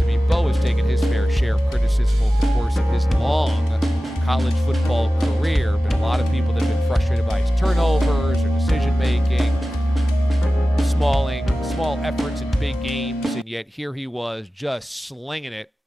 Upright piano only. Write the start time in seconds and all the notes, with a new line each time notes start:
Already playing: F3 C4 C#4 G#4
0.30 F3 G#3 C#4
0.34 G#4
2.76 F3 C4 C#4 A#4
3.10 D#3 A#3 C#4
3.14 G4
4.84 D#3 A#3 C#4
4.89 G4
5.89 D#3 A#3 C#4
5.93 G4
7.64 D#3 A#3 C#4
7.68 G4
8.68 F3 C4 C#4
8.72 G#4
10.42 F3 C4 C#4
10.46 G#4
11.46 G3 C4 D#4
11.51 A#4